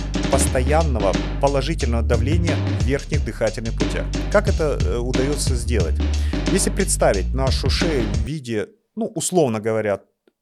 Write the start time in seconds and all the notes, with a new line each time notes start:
Already playing: G1
0.14 snare, closed hi-hat
0.23 snare, closed hi-hat
0.32 D2, snare, closed hi-hat
0.40 snare, closed hi-hat
0.47 kick, closed hi-hat
0.67 snare
0.81 closed hi-hat
0.99 G1, snare
1.13 snare, closed hi-hat
1.47 closed hi-hat
1.80 D2, closed hi-hat
2.14 G2, kick, closed hi-hat
2.32 kick
2.47 snare, closed hi-hat
2.67 snare
2.80 D1, kick, closed hi-hat
2.99 closed hi-hat
3.13 kick, closed hi-hat
3.47 closed hi-hat
3.65 G1, closed hi-hat
3.80 snare, closed hi-hat
4.13 snare, closed hi-hat
4.32 closed hi-hat
4.47 G1, kick, open hi-hat
4.80 kick, closed hi-hat
5.14 snare, closed hi-hat
5.32 closed hi-hat
5.47 kick, closed hi-hat
5.66 D2
5.80 kick, closed hi-hat
6.00 snare
6.14 closed hi-hat
6.32 G1, snare
6.46 snare, closed hi-hat
6.80 closed hi-hat
7.14 A#1, closed hi-hat
7.47 G1, kick, closed hi-hat
7.66 kick
7.80 snare, closed hi-hat
8.00 snare
8.14 kick, closed hi-hat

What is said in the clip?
постоянного положительного давления в верхних дыхательных путях. Как это удается сделать? Если представить нашу шею в виде, ну, условно говоря,